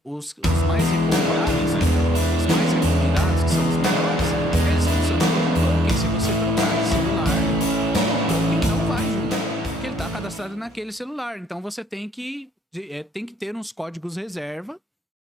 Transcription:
0.44 picked electric bass E2, overdriven electric guitar E2 E3, twelve-string acoustic guitar B3, french horn E4, kick, closed hi-hat
0.78 picked electric bass E3, overdriven electric guitar G#3 B3, closed hi-hat
1.11 overdriven electric guitar D4 G#4, snare, closed hi-hat
1.45 overdriven electric guitar E3 D4, kick, closed hi-hat
1.79 picked electric bass E2, overdriven electric guitar G#3 B3, french horn D4, kick, closed hi-hat
2.14 twelve-string acoustic guitar B3, overdriven electric guitar D4 E4, closed hi-hat
2.47 picked electric bass E3, overdriven electric guitar G#3 B3, french horn C#4, snare, closed hi-hat
2.82 picked electric bass E2, overdriven electric guitar E3 D4, twelve-string acoustic guitar G#4, closed hi-hat
3.15 overdriven electric guitar E2 E3, picked electric bass E2, french horn B3, twelve-string acoustic guitar B3, kick, closed hi-hat
3.50 picked electric bass E3, overdriven electric guitar G#3 B3, french horn G#3, closed hi-hat
3.84 overdriven electric guitar D4 G#4, snare, closed hi-hat
4.17 overdriven electric guitar E3 D4, kick, closed hi-hat
4.52 picked electric bass E2, overdriven electric guitar G#3 B3, kick, closed hi-hat
4.85 twelve-string acoustic guitar B3, overdriven electric guitar D4 E4, closed hi-hat
5.20 picked electric bass E3, overdriven electric guitar G#3 B3, snare, closed hi-hat
5.55 picked electric bass E2, overdriven electric guitar E3 D4, twelve-string acoustic guitar G#4, closed hi-hat
5.89 picked electric bass A1, overdriven electric guitar A2, twelve-string acoustic guitar E3, french horn E4, kick, closed hi-hat
6.23 picked electric bass A2, overdriven electric guitar A3, closed hi-hat
6.57 overdriven electric guitar C#4 E4, twelve-string acoustic guitar A4, snare, closed hi-hat
6.92 overdriven electric guitar E3 C#4, kick, closed hi-hat
7.26 picked electric bass A1, overdriven electric guitar A3, french horn C#4, kick, closed hi-hat
7.61 twelve-string acoustic guitar E3, overdriven electric guitar C#4 E4, closed hi-hat
7.94 picked electric bass A2, overdriven electric guitar A3, snare, closed hi-hat
8.28 picked electric bass A1, overdriven electric guitar E3 C#4, twelve-string acoustic guitar A4, closed hi-hat
8.62 picked electric bass A1, overdriven electric guitar A2, twelve-string acoustic guitar E3, french horn E4, kick, closed hi-hat
8.96 picked electric bass A2, overdriven electric guitar A3, closed hi-hat
9.29 overdriven electric guitar C#4 E4, twelve-string acoustic guitar A4, snare, closed hi-hat
9.65 overdriven electric guitar E3 C#4, kick, closed hi-hat
9.98 picked electric bass A1, overdriven electric guitar A3, kick, closed hi-hat
10.33 twelve-string acoustic guitar E3, overdriven electric guitar C#4 E4, closed hi-hat
10.65 picked electric bass B1, overdriven electric guitar A3, snare
10.99 picked electric bass A1, overdriven electric guitar E3 C#4, twelve-string acoustic guitar A4, snare
11.18 snare

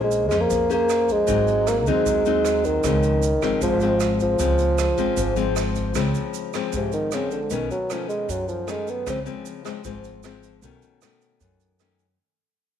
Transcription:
Already playing: upright bass A#1, nylon-string guitar A#3 C#4 G#4 C5
0.04 bassoon G#3
0.11 closed hi-hat, shaker
0.28 upright bass F2, bassoon G#3, nylon-string guitar C#4 G#4 C5, kick, cross-stick, closed hi-hat, shaker
0.41 bassoon A#3
0.50 upright bass F2, nylon-string guitar F3, kick, closed hi-hat, shaker
0.70 bassoon A#3, nylon-string guitar C#4 G#4 C5, closed hi-hat, shaker
0.89 cross-stick, closed hi-hat, shaker
1.09 bassoon G#3, kick, closed hi-hat, shaker
1.27 upright bass G#1, nylon-string guitar G#2 F#3 C4 D#4, kick, closed hi-hat, shaker
1.47 closed hi-hat, shaker
1.67 bassoon A#3, cross-stick, closed hi-hat, shaker
1.79 bassoon A#3
1.86 upright bass D#2, nylon-string guitar F#3 C4 D#4, bassoon G#3, kick, closed hi-hat, shaker
2.06 upright bass D#2, nylon-string guitar D#3, kick, closed hi-hat, shaker
2.25 nylon-string guitar F#3 C4 D#4, closed hi-hat, shaker
2.45 cross-stick, closed hi-hat, shaker
2.64 bassoon D#3, kick, closed hi-hat, shaker
2.84 upright bass C#2, nylon-string guitar C#3 F3 G#3 C4, kick, cross-stick, closed hi-hat, shaker
3.03 closed hi-hat, shaker
3.22 closed hi-hat, shaker
3.42 upright bass G#1, nylon-string guitar F3 G#3 C4, kick, cross-stick, closed hi-hat, shaker
3.62 upright bass G#1, nylon-string guitar G#2, bassoon F3, kick, closed hi-hat, shaker
3.80 nylon-string guitar F3 G#3 C4, closed hi-hat, shaker
4.00 cross-stick, closed hi-hat, shaker
4.20 bassoon F3, kick, closed hi-hat, shaker
4.39 upright bass C#2, nylon-string guitar C#3 F3 G#3 C4, kick, closed hi-hat, shaker
4.58 closed hi-hat, shaker
4.78 cross-stick, closed hi-hat, shaker
4.98 upright bass G#1, nylon-string guitar F3 G#3 C4, kick, closed hi-hat, shaker
5.17 upright bass G#1, nylon-string guitar G#2, kick, closed hi-hat, shaker
5.36 nylon-string guitar F3 G#3 C4, closed hi-hat, shaker
5.56 cross-stick, closed hi-hat, shaker
5.75 kick, closed hi-hat, shaker
5.94 upright bass C#2, nylon-string guitar C#3 F3 G#3 C4, kick, cross-stick, closed hi-hat, shaker
6.15 closed hi-hat, shaker
6.34 closed hi-hat, shaker
6.53 nylon-string guitar F3 G#3 C4, cross-stick, closed hi-hat, shaker
6.73 upright bass G#1, nylon-string guitar G#2, kick, closed hi-hat, shaker
6.77 bassoon C3
6.92 bassoon D#3, closed hi-hat, shaker
7.12 bassoon C#3, nylon-string guitar F3 G#3 C4, cross-stick, closed hi-hat, shaker
7.31 bassoon D3, closed hi-hat, shaker
7.50 upright bass B1, nylon-string guitar B2 D#3 A3 C#4, bassoon D#3, kick, closed hi-hat, shaker
7.71 bassoon F#3, closed hi-hat, shaker
7.90 nylon-string guitar D#3 A3 C#4, bassoon F3, cross-stick, closed hi-hat, shaker
8.09 bassoon G#3, closed hi-hat, shaker
8.29 upright bass F#2, nylon-string guitar F#2, bassoon F#3, kick, closed hi-hat, shaker
8.48 bassoon F3, closed hi-hat, shaker
8.67 nylon-string guitar D#3 A3 C#4, bassoon G#3, cross-stick, closed hi-hat, shaker
8.87 bassoon B3, closed hi-hat, shaker
9.06 upright bass C#2, nylon-string guitar C#3 F3 G#3 C4, bassoon C4, kick, cross-stick, closed hi-hat, shaker
9.25 nylon-string guitar F3 G#3 C4, closed hi-hat, shaker
9.46 closed hi-hat, shaker
9.65 nylon-string guitar F3 G#3 C4, cross-stick, closed hi-hat, shaker
9.84 upright bass G#1, nylon-string guitar G#2 F3 G#3 C4, kick, closed hi-hat, shaker
10.04 closed hi-hat, shaker
10.23 nylon-string guitar F3 G#3 C4, cross-stick, closed hi-hat, shaker
10.43 closed hi-hat, shaker
10.62 upright bass B1, nylon-string guitar B2 D#3 A3 C#4, kick, closed hi-hat, shaker
10.82 closed hi-hat, shaker
11.01 nylon-string guitar D#3 A3 C#4, cross-stick, closed hi-hat, shaker
11.21 closed hi-hat, shaker
11.40 upright bass F#2, nylon-string guitar F#2, kick, closed hi-hat, shaker
11.60 closed hi-hat, shaker
11.79 nylon-string guitar D#3 A3 C#4, cross-stick, closed hi-hat, shaker
11.99 closed hi-hat, shaker

